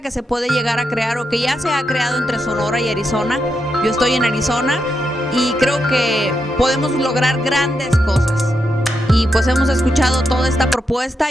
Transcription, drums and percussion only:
7.93 kick loud
7.93 closed hi-hat medium
8.16 kick medium
8.16 closed hi-hat soft
8.28 closed hi-hat medium
8.40 closed hi-hat medium
8.86 finger snap loud
8.86 closed hi-hat medium
9.10 kick loud
9.33 closed hi-hat medium
9.56 closed hi-hat medium
9.79 closed hi-hat medium
10.02 closed hi-hat soft
10.14 closed hi-hat medium
10.26 closed hi-hat medium
10.72 closed hi-hat medium

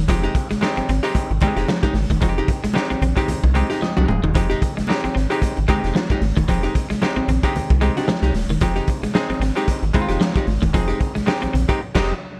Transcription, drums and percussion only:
0.08 kick loud
0.08 closed hi-hat loud
0.08 muted conga medium
0.35 kick loud
0.35 closed hi-hat medium
0.51 snare soft
0.51 closed hi-hat medium
0.61 snare loud
0.61 high conga medium
0.77 closed hi-hat soft
0.89 closed hi-hat medium
1.04 closed hi-hat medium
1.15 kick medium
1.15 closed hi-hat medium
1.15 muted conga medium
1.40 kick loud
1.40 closed hi-hat medium
1.40 low conga medium
1.57 snare soft
1.57 closed hi-hat soft
1.68 snare loud
1.68 high conga medium
1.83 kick loud
1.83 closed hi-hat soft
1.94 snare soft
1.94 open hi-hat medium
1.94 high conga medium
2.09 kick medium
2.09 closed hi-hat medium
2.09 high conga medium
2.20 kick loud
2.20 closed hi-hat medium
2.20 muted conga medium
2.48 kick loud
2.48 closed hi-hat medium
2.64 snare soft
2.64 closed hi-hat medium
2.73 snare loud
2.73 high conga medium
2.90 closed hi-hat soft
3.02 closed hi-hat medium
3.02 low conga medium
3.17 kick medium
3.17 closed hi-hat medium
3.28 closed hi-hat medium
3.28 muted conga medium
3.28 low conga medium
3.44 kick loud
3.55 closed hi-hat medium
3.55 muted conga soft
3.71 snare soft
3.71 closed hi-hat soft
3.82 snare medium
3.82 high conga medium
3.97 high tom medium
4.08 mid tom medium
4.08 high conga medium
4.22 floor tom loud
4.22 high conga medium
4.34 kick loud
4.34 closed hi-hat medium
4.34 muted conga medium
4.51 closed hi-hat soft
4.62 kick medium
4.62 closed hi-hat medium
4.79 snare soft
4.79 closed hi-hat medium
4.87 snare loud
4.87 high conga medium
5.05 closed hi-hat soft
5.17 snare soft
5.17 closed hi-hat medium
5.31 closed hi-hat medium
5.41 kick medium
5.41 closed hi-hat medium
5.41 muted conga medium
5.57 closed hi-hat soft
5.68 kick loud
5.68 closed hi-hat medium
5.68 muted conga soft
5.68 low conga medium
5.84 snare soft
5.84 closed hi-hat soft
5.95 snare loud
5.95 high conga medium
6.10 kick medium
6.22 open hi-hat medium
6.22 high conga medium
6.37 kick medium
6.37 closed hi-hat soft
6.37 high conga medium
6.48 kick loud
6.48 closed hi-hat medium
6.48 muted conga medium
6.64 closed hi-hat soft
6.75 kick loud
6.75 closed hi-hat medium
6.91 snare soft
6.91 closed hi-hat medium
7.02 snare loud
7.02 high conga medium
7.29 closed hi-hat medium
7.29 low conga medium
7.43 kick medium
7.43 closed hi-hat medium
7.55 closed hi-hat medium
7.55 muted conga medium
7.55 low conga medium
7.70 kick loud
7.70 closed hi-hat soft
7.81 closed hi-hat medium
7.81 muted conga soft
7.97 snare soft
7.97 closed hi-hat soft
8.08 snare loud
8.08 high conga medium
8.24 closed hi-hat soft
8.34 snare soft
8.34 open hi-hat medium
8.34 high conga medium
8.50 closed hi-hat medium
8.50 high conga medium
8.61 kick loud
8.61 closed hi-hat medium
8.61 muted conga medium
8.76 closed hi-hat soft
8.87 kick medium
8.87 closed hi-hat medium
9.03 snare soft
9.03 closed hi-hat medium
9.15 snare loud
9.15 high conga medium
9.30 closed hi-hat soft
9.42 snare soft
9.42 closed hi-hat medium
9.56 closed hi-hat medium
9.68 kick medium
9.68 closed hi-hat medium
9.68 muted conga medium
9.83 closed hi-hat soft
9.94 kick loud
9.94 closed hi-hat medium
9.94 low conga medium
10.09 snare soft
10.09 closed hi-hat soft
10.21 snare loud
10.21 high conga medium
10.36 kick loud
10.36 closed hi-hat soft
10.47 open hi-hat medium
10.47 high conga medium
10.62 kick medium
10.62 closed hi-hat medium
10.62 high conga medium
10.74 kick loud
10.74 closed hi-hat medium
10.74 muted conga medium
10.90 closed hi-hat soft
11.01 kick medium
11.01 closed hi-hat medium
11.16 snare soft
11.16 closed hi-hat medium
11.27 snare loud
11.27 high conga medium
11.43 closed hi-hat soft
11.55 closed hi-hat medium
11.55 low conga medium
11.69 kick medium
11.69 closed hi-hat medium
11.95 kick loud
11.95 snare loud
11.95 crash medium

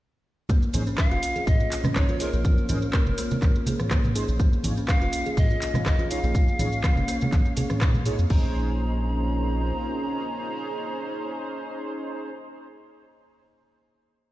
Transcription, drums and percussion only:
0.49 kick loud
0.49 muted conga medium
0.49 high conga loud
0.49 shaker medium
0.63 shaker soft
0.74 mid tom medium
0.74 open hi-hat loud
0.74 high conga medium
0.74 shaker loud
0.87 shaker soft
0.98 kick loud
0.98 cross-stick loud
0.98 clap loud
0.98 muted conga soft
0.98 shaker soft
1.11 shaker soft
1.23 open hi-hat loud
1.23 shaker medium
1.36 muted conga soft
1.36 shaker soft
1.47 kick loud
1.47 mid tom medium
1.47 high conga medium
1.47 low conga loud
1.47 shaker medium
1.60 shaker soft
1.72 clap medium
1.72 open hi-hat medium
1.72 muted conga soft
1.72 shaker medium
1.84 cross-stick medium
1.84 mid tom medium
1.84 high conga medium
1.84 low conga loud
1.84 shaker soft
1.96 kick loud
1.96 cross-stick loud
1.96 clap loud
1.96 shaker medium
2.08 muted conga medium
2.08 high conga medium
2.08 shaker soft
2.20 open hi-hat medium
2.20 shaker medium
2.33 shaker soft
2.45 kick loud
2.45 muted conga soft
2.45 high conga loud
2.45 shaker medium
2.58 shaker soft
2.69 mid tom medium
2.69 open hi-hat medium
2.69 high conga medium
2.69 shaker loud
2.82 shaker soft
2.93 kick loud
2.93 cross-stick loud
2.93 clap loud
2.93 muted conga soft
2.93 high conga medium
2.93 shaker medium
3.06 low conga medium
3.06 shaker soft
3.18 open hi-hat loud
3.18 shaker loud
3.31 muted conga medium
3.31 low conga loud
3.31 shaker soft
3.42 kick loud
3.42 clap soft
3.42 high conga medium
3.42 shaker medium
3.55 shaker soft
3.67 open hi-hat medium
3.67 muted conga soft
3.67 low conga medium
3.67 shaker medium
3.80 cross-stick medium
3.80 mid tom medium
3.80 high conga medium
3.80 shaker soft
3.91 kick loud
3.91 cross-stick loud
3.91 clap medium
3.91 shaker medium
4.04 mid tom medium
4.04 muted conga medium
4.04 high conga medium
4.04 low conga medium
4.04 shaker soft
4.16 open hi-hat medium
4.16 shaker medium
4.28 shaker soft
4.39 kick loud
4.39 muted conga soft
4.39 high conga loud
4.39 shaker medium
4.53 shaker soft
4.64 mid tom medium
4.64 open hi-hat medium
4.64 high conga medium
4.64 shaker loud
4.77 shaker soft
4.88 kick loud
4.88 cross-stick loud
4.88 clap medium
4.88 muted conga soft
4.88 shaker medium
5.01 shaker soft
5.13 open hi-hat medium
5.13 shaker loud
5.26 muted conga soft
5.26 shaker soft
5.37 kick loud
5.37 mid tom medium
5.37 high conga medium
5.37 low conga loud
5.37 shaker medium
5.50 shaker soft
5.62 clap medium
5.62 open hi-hat medium
5.62 muted conga soft
5.62 shaker loud
5.74 cross-stick medium
5.74 mid tom medium
5.74 high conga loud
5.74 low conga loud
5.74 shaker soft
5.86 kick loud
5.86 cross-stick loud
5.86 clap loud
5.86 shaker medium
5.99 muted conga medium
5.99 high conga medium
5.99 shaker soft
6.11 open hi-hat medium
6.11 shaker medium
6.24 shaker soft
6.34 kick loud
6.34 muted conga medium
6.34 high conga loud
6.34 shaker medium
6.48 shaker soft
6.59 mid tom medium
6.59 open hi-hat medium
6.59 high conga medium
6.59 shaker loud
6.72 shaker soft
6.83 kick loud
6.83 cross-stick loud
6.83 clap medium
6.83 muted conga soft
6.83 high conga medium
6.83 shaker medium
6.96 low conga medium
6.96 shaker soft
7.08 open hi-hat medium
7.08 shaker loud
7.21 muted conga soft
7.21 low conga loud
7.21 shaker soft
7.32 kick loud
7.32 clap soft
7.32 high conga medium
7.32 shaker medium
7.45 shaker soft
7.57 open hi-hat medium
7.57 muted conga soft
7.57 low conga loud
7.57 shaker loud
7.70 cross-stick medium
7.70 mid tom loud
7.70 high conga loud
7.70 shaker soft
7.81 kick loud
7.81 cross-stick loud
7.81 clap loud
7.81 shaker medium
7.94 mid tom medium
7.94 muted conga medium
7.94 high conga medium
7.94 low conga medium
7.94 shaker soft
8.06 open hi-hat medium
8.06 shaker medium
8.19 shaker soft
8.30 kick loud
8.30 crash medium

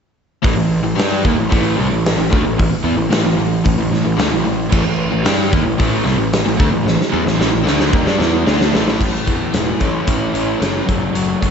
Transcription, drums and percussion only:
0.44 kick loud
0.44 open hi-hat medium
0.99 snare loud
0.99 open hi-hat medium
1.25 kick loud
1.52 kick loud
1.52 open hi-hat medium
2.06 snare medium
2.06 open hi-hat medium
2.33 kick loud
2.60 kick medium
2.60 open hi-hat medium
3.12 snare loud
3.12 open hi-hat medium
3.65 kick medium
3.65 open hi-hat medium
3.94 snare soft
4.19 snare loud
4.19 open hi-hat soft
4.72 kick loud
4.72 crash loud
5.25 snare loud
5.25 open hi-hat medium
5.53 kick loud
5.80 kick medium
5.80 open hi-hat medium
6.06 snare soft
6.33 snare loud
6.33 open hi-hat medium
6.60 kick loud
6.88 snare medium
7.01 snare medium
7.27 snare medium
7.41 snare medium
7.67 snare medium
7.80 snare medium
7.93 kick medium
8.07 snare medium
8.21 snare medium
8.47 snare medium
8.61 snare medium
8.75 snare medium
8.88 snare medium
9.01 kick medium
9.01 crash medium
9.27 kick medium
9.27 closed hi-hat medium
9.54 snare loud
9.54 closed hi-hat medium
9.80 kick medium
9.80 closed hi-hat soft
10.07 kick medium
10.07 closed hi-hat medium
10.35 closed hi-hat medium
10.62 snare medium
10.62 closed hi-hat medium
10.89 kick medium
10.89 closed hi-hat medium
11.15 closed hi-hat medium
11.42 kick medium
11.42 closed hi-hat medium

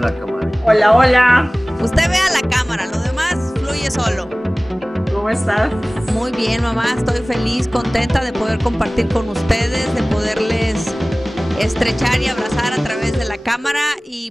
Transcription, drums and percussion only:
0.03 kick loud
0.03 snare medium
0.53 kick loud
0.53 snare medium
1.04 kick loud
1.04 snare medium
1.54 kick loud
1.54 snare medium
2.05 kick loud
2.05 snare medium
2.55 kick loud
2.55 snare medium
3.05 kick loud
3.05 snare medium
3.56 kick loud
3.56 snare medium
4.06 kick loud
4.06 snare medium
4.57 kick loud
4.57 snare medium
5.07 kick loud
5.07 snare medium
5.58 kick loud
5.58 snare medium
5.83 snare medium
6.08 kick loud
6.08 snare medium
6.08 closed hi-hat medium
6.33 snare medium
6.33 closed hi-hat soft
6.59 kick loud
6.59 snare medium
6.59 closed hi-hat medium
6.84 snare medium
6.84 closed hi-hat medium
7.09 kick loud
7.09 snare medium
7.09 closed hi-hat medium
7.34 snare medium
7.34 closed hi-hat medium
7.59 kick loud
7.59 snare medium
7.59 closed hi-hat medium
7.85 snare medium
7.85 closed hi-hat medium
8.10 kick loud
8.10 snare medium
8.10 closed hi-hat medium
8.35 snare medium
8.35 open hi-hat medium
8.60 kick loud
8.60 snare loud
8.60 closed hi-hat medium
8.85 snare medium
8.85 open hi-hat medium
9.10 kick loud
9.10 snare loud
9.10 closed hi-hat medium
9.36 snare loud
9.36 open hi-hat medium
9.49 snare loud
9.61 kick loud
9.61 snare loud
9.61 closed hi-hat medium
9.74 snare loud
9.86 snare loud
9.86 open hi-hat medium
9.99 snare loud
10.11 kick loud
10.11 snare loud
10.11 closed hi-hat medium
10.25 snare loud
10.36 snare loud
10.36 open hi-hat medium
10.50 snare loud
10.62 kick loud
10.62 snare loud
10.62 closed hi-hat medium
10.75 snare loud
10.87 snare loud
10.87 open hi-hat medium
11.00 snare loud
11.12 kick loud
11.12 snare loud
11.12 closed hi-hat medium
11.25 snare loud
11.37 snare loud
11.37 open hi-hat medium
11.51 snare loud
11.62 kick loud
11.62 snare loud
11.62 closed hi-hat medium
11.76 snare loud
11.88 snare loud
11.88 open hi-hat medium
12.01 snare loud
12.13 kick loud
12.13 snare loud
12.13 closed hi-hat medium
12.13 shaker medium
12.26 snare loud
12.26 shaker medium
12.38 snare loud
12.38 open hi-hat medium
12.38 shaker soft
12.52 snare loud
12.52 shaker medium
12.63 snare loud
12.63 closed hi-hat medium
12.63 shaker medium
12.77 snare loud
12.77 shaker medium
12.89 open hi-hat medium
12.89 shaker medium
13.02 shaker medium
13.14 kick loud
13.14 snare medium

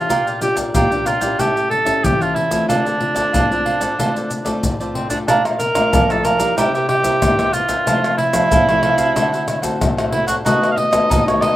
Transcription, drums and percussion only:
0.10 pandeiro medium
0.10 maracas medium
0.10 surdo soft
0.27 pandeiro soft
0.27 maracas soft
0.42 pandeiro medium
0.42 maracas medium
0.57 pandeiro medium
0.57 maracas medium
0.57 surdo soft
0.75 pandeiro medium
0.75 maracas medium
0.75 surdo loud
0.92 pandeiro soft
0.92 maracas soft
1.06 pandeiro medium
1.06 maracas medium
1.21 pandeiro medium
1.21 maracas medium
1.21 surdo soft
1.39 pandeiro medium
1.39 maracas medium
1.39 surdo medium
1.57 pandeiro soft
1.57 maracas soft
1.71 pandeiro soft
1.86 pandeiro medium
1.86 maracas medium
1.86 surdo soft
2.04 pandeiro medium
2.04 maracas medium
2.04 surdo medium
2.21 pandeiro soft
2.21 maracas soft
2.36 pandeiro soft
2.51 pandeiro medium
2.51 maracas medium
2.51 surdo soft
2.70 pandeiro medium
2.70 maracas medium
2.70 surdo soft
2.86 pandeiro soft
2.86 maracas soft
3.01 pandeiro soft
3.16 pandeiro medium
3.16 maracas medium
3.16 surdo soft
3.34 pandeiro medium
3.34 maracas medium
3.34 surdo loud
3.52 pandeiro soft
3.52 maracas soft
3.66 pandeiro soft
3.81 pandeiro medium
3.81 maracas medium
3.81 surdo soft
4.00 pandeiro medium
4.00 maracas medium
4.00 surdo medium
4.16 pandeiro soft
4.16 maracas soft
4.31 pandeiro soft
4.31 maracas medium
4.46 pandeiro medium
4.46 maracas medium
4.46 surdo soft
4.63 pandeiro medium
4.63 maracas medium
4.63 surdo medium
4.81 pandeiro soft
4.81 maracas soft
4.95 pandeiro medium
5.10 pandeiro medium
5.10 maracas medium
5.10 surdo soft
5.28 pandeiro medium
5.28 tamborim medium
5.28 maracas medium
5.28 surdo medium
5.45 pandeiro soft
5.45 tamborim medium
5.45 maracas soft
5.60 pandeiro medium
5.60 maracas medium
5.75 pandeiro medium
5.75 tamborim medium
5.75 maracas medium
5.75 surdo soft
5.93 pandeiro medium
5.93 maracas medium
5.93 surdo loud
6.10 pandeiro soft
6.10 tamborim medium
6.10 maracas soft
6.25 pandeiro medium
6.25 tamborim medium
6.25 maracas medium
6.40 pandeiro medium
6.40 maracas medium
6.40 surdo soft
6.58 pandeiro medium
6.58 tamborim medium
6.58 maracas medium
6.58 surdo soft
6.75 pandeiro soft
6.75 maracas soft
6.89 pandeiro medium
6.89 tamborim medium
7.04 pandeiro medium
7.04 maracas medium
7.04 surdo soft
7.22 pandeiro medium
7.22 tamborim medium
7.22 maracas medium
7.22 surdo medium
7.39 pandeiro soft
7.39 tamborim medium
7.39 maracas soft
7.54 pandeiro medium
7.54 maracas medium
7.69 pandeiro medium
7.69 maracas medium
7.69 surdo soft
7.87 pandeiro medium
7.87 tamborim medium
7.87 maracas medium
7.87 surdo medium
8.04 pandeiro soft
8.04 tamborim medium
8.04 maracas soft
8.18 pandeiro soft
8.33 pandeiro medium
8.33 tamborim medium
8.33 maracas medium
8.33 surdo soft
8.52 pandeiro medium
8.52 maracas medium
8.52 surdo loud
8.69 pandeiro soft
8.69 tamborim medium
8.69 maracas soft
8.83 pandeiro medium
8.83 tamborim medium
8.98 pandeiro medium
8.98 maracas medium
8.98 surdo soft
9.16 pandeiro medium
9.16 tamborim medium
9.16 maracas medium
9.16 surdo medium
9.34 pandeiro soft
9.34 maracas soft
9.48 pandeiro medium
9.48 tamborim medium
9.48 maracas medium
9.63 pandeiro medium
9.63 maracas medium
9.63 surdo soft
9.81 pandeiro medium
9.81 tamborim medium
9.81 maracas medium
9.81 surdo medium
9.98 pandeiro soft
9.98 tamborim medium
9.98 maracas soft
10.12 pandeiro medium
10.28 pandeiro medium
10.28 maracas medium
10.28 surdo soft
10.46 pandeiro medium
10.46 tamborim medium
10.46 maracas medium
10.46 surdo medium
10.63 pandeiro soft
10.63 tamborim medium
10.63 maracas soft
10.78 pandeiro medium
10.93 pandeiro medium
10.93 tamborim medium
10.93 maracas medium
10.93 surdo soft
11.11 pandeiro medium
11.11 maracas medium
11.11 surdo loud
11.28 pandeiro soft
11.28 tamborim medium
11.28 maracas soft
11.42 pandeiro medium
11.42 tamborim medium

